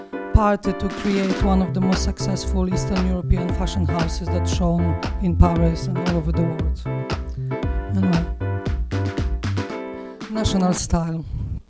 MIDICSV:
0, 0, Header, 1, 5, 480
1, 0, Start_track
1, 0, Key_signature, 0, "major"
1, 0, Tempo, 517241
1, 1321, Time_signature, 4, 2, 24, 8
1, 10007, End_track
2, 0, Start_track
2, 0, Title_t, "Grand piano"
2, 0, Program_c, 0, 0
2, 117, Note_on_c, 0, 55, 80
2, 119, Note_on_c, 0, 62, 76
2, 121, Note_on_c, 0, 65, 73
2, 122, Note_on_c, 0, 71, 91
2, 409, Note_off_c, 0, 55, 0
2, 409, Note_off_c, 0, 62, 0
2, 410, Note_off_c, 0, 65, 0
2, 411, Note_off_c, 0, 71, 0
2, 596, Note_on_c, 0, 55, 78
2, 598, Note_on_c, 0, 62, 76
2, 601, Note_on_c, 0, 65, 72
2, 602, Note_on_c, 0, 74, 89
2, 964, Note_off_c, 0, 55, 0
2, 965, Note_off_c, 0, 62, 0
2, 966, Note_off_c, 0, 65, 0
2, 967, Note_off_c, 0, 74, 0
2, 1205, Note_on_c, 0, 55, 82
2, 1206, Note_on_c, 0, 62, 76
2, 1209, Note_on_c, 0, 65, 76
2, 1209, Note_on_c, 0, 71, 89
2, 1274, Note_off_c, 0, 55, 0
2, 1274, Note_off_c, 0, 62, 0
2, 1276, Note_off_c, 0, 65, 0
2, 1276, Note_off_c, 0, 71, 0
2, 1317, Note_on_c, 0, 55, 89
2, 1318, Note_on_c, 0, 60, 78
2, 1320, Note_on_c, 0, 64, 82
2, 1322, Note_on_c, 0, 69, 93
2, 1536, Note_off_c, 0, 55, 0
2, 1536, Note_off_c, 0, 60, 0
2, 1537, Note_off_c, 0, 64, 0
2, 1538, Note_off_c, 0, 69, 0
2, 1685, Note_on_c, 0, 55, 89
2, 1686, Note_on_c, 0, 60, 78
2, 1688, Note_on_c, 0, 64, 75
2, 1689, Note_on_c, 0, 69, 94
2, 1900, Note_off_c, 0, 55, 0
2, 1901, Note_off_c, 0, 60, 0
2, 1902, Note_off_c, 0, 64, 0
2, 1902, Note_off_c, 0, 69, 0
2, 2036, Note_on_c, 0, 55, 78
2, 2038, Note_on_c, 0, 60, 74
2, 2039, Note_on_c, 0, 64, 72
2, 2042, Note_on_c, 0, 69, 87
2, 2328, Note_off_c, 0, 55, 0
2, 2329, Note_off_c, 0, 60, 0
2, 2330, Note_off_c, 0, 64, 0
2, 2331, Note_off_c, 0, 69, 0
2, 2516, Note_on_c, 0, 55, 80
2, 2518, Note_on_c, 0, 60, 76
2, 2520, Note_on_c, 0, 64, 74
2, 2521, Note_on_c, 0, 69, 89
2, 2884, Note_off_c, 0, 55, 0
2, 2885, Note_off_c, 0, 60, 0
2, 2886, Note_off_c, 0, 64, 0
2, 2887, Note_off_c, 0, 69, 0
2, 3123, Note_on_c, 0, 55, 84
2, 3126, Note_on_c, 0, 60, 76
2, 3126, Note_on_c, 0, 64, 77
2, 3128, Note_on_c, 0, 69, 91
2, 3193, Note_off_c, 0, 55, 0
2, 3194, Note_off_c, 0, 60, 0
2, 3194, Note_off_c, 0, 64, 0
2, 3195, Note_off_c, 0, 69, 0
2, 3236, Note_on_c, 0, 53, 91
2, 3238, Note_on_c, 0, 60, 80
2, 3239, Note_on_c, 0, 64, 79
2, 3241, Note_on_c, 0, 69, 93
2, 3455, Note_off_c, 0, 53, 0
2, 3456, Note_off_c, 0, 60, 0
2, 3457, Note_off_c, 0, 64, 0
2, 3457, Note_off_c, 0, 69, 0
2, 3605, Note_on_c, 0, 53, 86
2, 3607, Note_on_c, 0, 60, 79
2, 3607, Note_on_c, 0, 64, 80
2, 3609, Note_on_c, 0, 69, 95
2, 3820, Note_off_c, 0, 53, 0
2, 3821, Note_off_c, 0, 60, 0
2, 3821, Note_off_c, 0, 64, 0
2, 3822, Note_off_c, 0, 69, 0
2, 3959, Note_on_c, 0, 53, 81
2, 3961, Note_on_c, 0, 60, 74
2, 3961, Note_on_c, 0, 64, 74
2, 3964, Note_on_c, 0, 69, 90
2, 4250, Note_off_c, 0, 53, 0
2, 4251, Note_off_c, 0, 60, 0
2, 4251, Note_off_c, 0, 64, 0
2, 4252, Note_off_c, 0, 69, 0
2, 4438, Note_on_c, 0, 53, 80
2, 4440, Note_on_c, 0, 60, 70
2, 4441, Note_on_c, 0, 64, 75
2, 4443, Note_on_c, 0, 69, 91
2, 4805, Note_off_c, 0, 53, 0
2, 4806, Note_off_c, 0, 60, 0
2, 4807, Note_off_c, 0, 64, 0
2, 4807, Note_off_c, 0, 69, 0
2, 5046, Note_on_c, 0, 53, 84
2, 5048, Note_on_c, 0, 60, 75
2, 5049, Note_on_c, 0, 64, 80
2, 5050, Note_on_c, 0, 69, 95
2, 5114, Note_off_c, 0, 53, 0
2, 5115, Note_off_c, 0, 60, 0
2, 5116, Note_off_c, 0, 64, 0
2, 5116, Note_off_c, 0, 69, 0
2, 5157, Note_on_c, 0, 55, 87
2, 5159, Note_on_c, 0, 60, 78
2, 5159, Note_on_c, 0, 64, 83
2, 5161, Note_on_c, 0, 69, 97
2, 5375, Note_off_c, 0, 55, 0
2, 5376, Note_off_c, 0, 60, 0
2, 5376, Note_off_c, 0, 64, 0
2, 5378, Note_off_c, 0, 69, 0
2, 5524, Note_on_c, 0, 55, 85
2, 5526, Note_on_c, 0, 60, 79
2, 5528, Note_on_c, 0, 64, 83
2, 5529, Note_on_c, 0, 69, 96
2, 5739, Note_off_c, 0, 55, 0
2, 5740, Note_off_c, 0, 60, 0
2, 5742, Note_off_c, 0, 64, 0
2, 5742, Note_off_c, 0, 69, 0
2, 5877, Note_on_c, 0, 55, 83
2, 5878, Note_on_c, 0, 60, 77
2, 5881, Note_on_c, 0, 64, 72
2, 5883, Note_on_c, 0, 69, 88
2, 6169, Note_off_c, 0, 55, 0
2, 6169, Note_off_c, 0, 60, 0
2, 6171, Note_off_c, 0, 64, 0
2, 6172, Note_off_c, 0, 69, 0
2, 6359, Note_on_c, 0, 55, 81
2, 6361, Note_on_c, 0, 60, 75
2, 6362, Note_on_c, 0, 64, 76
2, 6363, Note_on_c, 0, 69, 91
2, 6726, Note_off_c, 0, 55, 0
2, 6727, Note_off_c, 0, 60, 0
2, 6727, Note_off_c, 0, 64, 0
2, 6728, Note_off_c, 0, 69, 0
2, 6966, Note_on_c, 0, 55, 85
2, 6967, Note_on_c, 0, 60, 78
2, 6969, Note_on_c, 0, 64, 79
2, 6971, Note_on_c, 0, 69, 97
2, 7034, Note_off_c, 0, 55, 0
2, 7035, Note_off_c, 0, 60, 0
2, 7036, Note_off_c, 0, 64, 0
2, 7037, Note_off_c, 0, 69, 0
2, 7077, Note_on_c, 0, 55, 89
2, 7079, Note_on_c, 0, 62, 81
2, 7079, Note_on_c, 0, 65, 80
2, 7082, Note_on_c, 0, 71, 96
2, 7295, Note_off_c, 0, 55, 0
2, 7296, Note_off_c, 0, 62, 0
2, 7296, Note_off_c, 0, 65, 0
2, 7298, Note_off_c, 0, 71, 0
2, 7446, Note_on_c, 0, 55, 88
2, 7447, Note_on_c, 0, 62, 78
2, 7448, Note_on_c, 0, 65, 81
2, 7451, Note_on_c, 0, 71, 96
2, 7660, Note_off_c, 0, 55, 0
2, 7661, Note_off_c, 0, 62, 0
2, 7662, Note_off_c, 0, 65, 0
2, 7663, Note_off_c, 0, 71, 0
2, 7798, Note_on_c, 0, 55, 80
2, 7800, Note_on_c, 0, 62, 74
2, 7802, Note_on_c, 0, 65, 74
2, 7804, Note_on_c, 0, 71, 86
2, 8089, Note_off_c, 0, 55, 0
2, 8090, Note_off_c, 0, 62, 0
2, 8091, Note_off_c, 0, 65, 0
2, 8092, Note_off_c, 0, 71, 0
2, 8281, Note_on_c, 0, 55, 81
2, 8284, Note_on_c, 0, 62, 73
2, 8284, Note_on_c, 0, 65, 74
2, 8286, Note_on_c, 0, 71, 86
2, 8647, Note_off_c, 0, 55, 0
2, 8648, Note_off_c, 0, 62, 0
2, 8648, Note_off_c, 0, 65, 0
2, 8649, Note_off_c, 0, 71, 0
2, 8884, Note_on_c, 0, 55, 83
2, 8886, Note_on_c, 0, 62, 76
2, 8887, Note_on_c, 0, 65, 73
2, 8890, Note_on_c, 0, 71, 87
2, 8953, Note_off_c, 0, 55, 0
2, 8954, Note_off_c, 0, 62, 0
2, 8955, Note_off_c, 0, 65, 0
2, 8956, Note_off_c, 0, 71, 0
2, 8997, Note_on_c, 0, 55, 85
2, 8999, Note_on_c, 0, 60, 79
2, 8999, Note_on_c, 0, 64, 77
2, 9001, Note_on_c, 0, 69, 94
2, 9365, Note_off_c, 0, 55, 0
2, 9365, Note_off_c, 0, 60, 0
2, 9366, Note_off_c, 0, 64, 0
2, 9367, Note_off_c, 0, 69, 0
2, 9604, Note_on_c, 0, 55, 79
2, 9606, Note_on_c, 0, 60, 75
2, 9608, Note_on_c, 0, 64, 78
2, 9609, Note_on_c, 0, 69, 87
2, 9673, Note_off_c, 0, 55, 0
2, 9674, Note_off_c, 0, 60, 0
2, 9675, Note_off_c, 0, 64, 0
2, 9676, Note_off_c, 0, 69, 0
2, 9715, Note_on_c, 0, 55, 78
2, 9716, Note_on_c, 0, 60, 73
2, 9718, Note_on_c, 0, 64, 76
2, 9719, Note_on_c, 0, 69, 83
2, 10007, Note_off_c, 0, 55, 0
2, 10007, Note_off_c, 0, 60, 0
2, 10007, Note_off_c, 0, 64, 0
2, 10007, Note_off_c, 0, 69, 0
2, 10007, End_track
3, 0, Start_track
3, 0, Title_t, "Ambient pad"
3, 0, Program_c, 1, 92
3, 9001, Note_on_c, 1, 55, 75
3, 9001, Note_on_c, 1, 57, 69
3, 9001, Note_on_c, 1, 64, 72
3, 9002, Note_on_c, 1, 60, 71
3, 9002, Note_on_c, 1, 69, 86
3, 10007, Note_off_c, 1, 55, 0
3, 10007, Note_off_c, 1, 57, 0
3, 10007, Note_off_c, 1, 60, 0
3, 10007, Note_off_c, 1, 64, 0
3, 10007, Note_off_c, 1, 69, 0
3, 10007, End_track
4, 0, Start_track
4, 0, Title_t, "Sub bass"
4, 0, Program_c, 2, 38
4, 1321, Note_on_c, 2, 36, 107
4, 1477, Note_off_c, 2, 36, 0
4, 1561, Note_on_c, 2, 48, 95
4, 1717, Note_off_c, 2, 48, 0
4, 1802, Note_on_c, 2, 36, 103
4, 1958, Note_off_c, 2, 36, 0
4, 2042, Note_on_c, 2, 48, 99
4, 2197, Note_off_c, 2, 48, 0
4, 2281, Note_on_c, 2, 36, 101
4, 2437, Note_off_c, 2, 36, 0
4, 2519, Note_on_c, 2, 48, 96
4, 2676, Note_off_c, 2, 48, 0
4, 2759, Note_on_c, 2, 36, 99
4, 2916, Note_off_c, 2, 36, 0
4, 3000, Note_on_c, 2, 48, 107
4, 3156, Note_off_c, 2, 48, 0
4, 3239, Note_on_c, 2, 29, 100
4, 3396, Note_off_c, 2, 29, 0
4, 3480, Note_on_c, 2, 41, 98
4, 3636, Note_off_c, 2, 41, 0
4, 3720, Note_on_c, 2, 29, 90
4, 3876, Note_off_c, 2, 29, 0
4, 3961, Note_on_c, 2, 41, 101
4, 4198, Note_on_c, 2, 29, 111
4, 4212, Note_off_c, 2, 41, 0
4, 4355, Note_off_c, 2, 29, 0
4, 4442, Note_on_c, 2, 41, 94
4, 4597, Note_off_c, 2, 41, 0
4, 4679, Note_on_c, 2, 29, 104
4, 4836, Note_off_c, 2, 29, 0
4, 4923, Note_on_c, 2, 41, 100
4, 5078, Note_off_c, 2, 41, 0
4, 5160, Note_on_c, 2, 36, 111
4, 5316, Note_off_c, 2, 36, 0
4, 5402, Note_on_c, 2, 48, 100
4, 5558, Note_off_c, 2, 48, 0
4, 5641, Note_on_c, 2, 36, 100
4, 5881, Note_on_c, 2, 48, 100
4, 5895, Note_off_c, 2, 36, 0
4, 6037, Note_off_c, 2, 48, 0
4, 6118, Note_on_c, 2, 36, 102
4, 6275, Note_off_c, 2, 36, 0
4, 6360, Note_on_c, 2, 48, 87
4, 6516, Note_off_c, 2, 48, 0
4, 6598, Note_on_c, 2, 36, 108
4, 6755, Note_off_c, 2, 36, 0
4, 6840, Note_on_c, 2, 48, 89
4, 6996, Note_off_c, 2, 48, 0
4, 7079, Note_on_c, 2, 31, 105
4, 7235, Note_off_c, 2, 31, 0
4, 7321, Note_on_c, 2, 43, 100
4, 7477, Note_off_c, 2, 43, 0
4, 7560, Note_on_c, 2, 31, 98
4, 7716, Note_off_c, 2, 31, 0
4, 7799, Note_on_c, 2, 43, 94
4, 7956, Note_off_c, 2, 43, 0
4, 8038, Note_on_c, 2, 31, 102
4, 8195, Note_off_c, 2, 31, 0
4, 8278, Note_on_c, 2, 43, 105
4, 8435, Note_off_c, 2, 43, 0
4, 8519, Note_on_c, 2, 31, 107
4, 8675, Note_off_c, 2, 31, 0
4, 8758, Note_on_c, 2, 43, 94
4, 8915, Note_off_c, 2, 43, 0
4, 10007, End_track
5, 0, Start_track
5, 0, Title_t, "Drums"
5, 840, Note_on_c, 9, 38, 56
5, 904, Note_off_c, 9, 38, 0
5, 904, Note_on_c, 9, 38, 54
5, 969, Note_off_c, 9, 38, 0
5, 969, Note_on_c, 9, 38, 68
5, 1025, Note_off_c, 9, 38, 0
5, 1025, Note_on_c, 9, 38, 63
5, 1080, Note_off_c, 9, 38, 0
5, 1080, Note_on_c, 9, 38, 82
5, 1144, Note_off_c, 9, 38, 0
5, 1144, Note_on_c, 9, 38, 74
5, 1207, Note_off_c, 9, 38, 0
5, 1207, Note_on_c, 9, 38, 92
5, 1264, Note_off_c, 9, 38, 0
5, 1264, Note_on_c, 9, 38, 85
5, 1357, Note_off_c, 9, 38, 0
5, 1793, Note_on_c, 9, 38, 90
5, 1799, Note_on_c, 9, 39, 116
5, 1885, Note_off_c, 9, 38, 0
5, 1892, Note_off_c, 9, 39, 0
5, 2754, Note_on_c, 9, 38, 83
5, 2760, Note_on_c, 9, 39, 104
5, 2847, Note_off_c, 9, 38, 0
5, 2853, Note_off_c, 9, 39, 0
5, 3240, Note_on_c, 9, 36, 108
5, 3332, Note_off_c, 9, 36, 0
5, 3711, Note_on_c, 9, 38, 90
5, 3717, Note_on_c, 9, 39, 115
5, 3720, Note_on_c, 9, 36, 104
5, 3804, Note_off_c, 9, 38, 0
5, 3810, Note_off_c, 9, 39, 0
5, 3813, Note_off_c, 9, 36, 0
5, 4198, Note_on_c, 9, 36, 111
5, 4291, Note_off_c, 9, 36, 0
5, 4673, Note_on_c, 9, 38, 83
5, 4679, Note_on_c, 9, 36, 114
5, 4679, Note_on_c, 9, 39, 108
5, 4766, Note_off_c, 9, 38, 0
5, 4772, Note_off_c, 9, 36, 0
5, 4772, Note_off_c, 9, 39, 0
5, 5160, Note_on_c, 9, 36, 103
5, 5253, Note_off_c, 9, 36, 0
5, 5633, Note_on_c, 9, 38, 93
5, 5639, Note_on_c, 9, 39, 117
5, 5641, Note_on_c, 9, 36, 106
5, 5725, Note_off_c, 9, 38, 0
5, 5732, Note_off_c, 9, 39, 0
5, 5734, Note_off_c, 9, 36, 0
5, 6118, Note_on_c, 9, 36, 114
5, 6211, Note_off_c, 9, 36, 0
5, 6594, Note_on_c, 9, 38, 84
5, 6599, Note_on_c, 9, 36, 118
5, 6600, Note_on_c, 9, 39, 105
5, 6686, Note_off_c, 9, 38, 0
5, 6692, Note_off_c, 9, 36, 0
5, 6693, Note_off_c, 9, 39, 0
5, 7079, Note_on_c, 9, 36, 107
5, 7172, Note_off_c, 9, 36, 0
5, 7552, Note_on_c, 9, 38, 96
5, 7558, Note_on_c, 9, 39, 118
5, 7560, Note_on_c, 9, 36, 104
5, 7644, Note_off_c, 9, 38, 0
5, 7651, Note_off_c, 9, 39, 0
5, 7653, Note_off_c, 9, 36, 0
5, 8038, Note_on_c, 9, 36, 112
5, 8039, Note_on_c, 9, 38, 55
5, 8131, Note_off_c, 9, 36, 0
5, 8132, Note_off_c, 9, 38, 0
5, 8279, Note_on_c, 9, 38, 69
5, 8371, Note_off_c, 9, 38, 0
5, 8406, Note_on_c, 9, 38, 63
5, 8499, Note_off_c, 9, 38, 0
5, 8518, Note_on_c, 9, 36, 122
5, 8518, Note_on_c, 9, 38, 82
5, 8611, Note_off_c, 9, 36, 0
5, 8611, Note_off_c, 9, 38, 0
5, 8759, Note_on_c, 9, 38, 99
5, 8852, Note_off_c, 9, 38, 0
5, 8885, Note_on_c, 9, 38, 89
5, 8978, Note_off_c, 9, 38, 0
5, 8998, Note_on_c, 9, 38, 48
5, 9090, Note_off_c, 9, 38, 0
5, 9478, Note_on_c, 9, 38, 54
5, 9570, Note_off_c, 9, 38, 0
5, 9958, Note_on_c, 9, 38, 58
5, 10007, Note_off_c, 9, 38, 0
5, 10007, End_track
0, 0, End_of_file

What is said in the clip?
Party to create one of the most successful Eastern European fashion houses that's shown in Paris and all over the world. Anyway, national style.